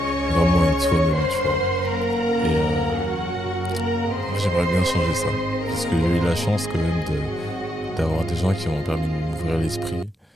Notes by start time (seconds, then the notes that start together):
Already playing: C#2 C#4 G#4 C#5 D#5 C#6
1.13 F#1 A#4 C5 F#5 C6
1.87 A#3 A#4 A#5
2.96 F#3 F#4 F#5
3.72 A#3 A#4 A#5
4.11 G#1 C4 G#4 C5 D#5 C6
5.61 A#3 A#4 A#5
6.02 C4 C5 C6
6.21 A#3 A#4 A#5
6.41 G#3 G#4 G#5
7.24 F#3 F#4 F#5
8.12 F3 F4 F5
9.37 F4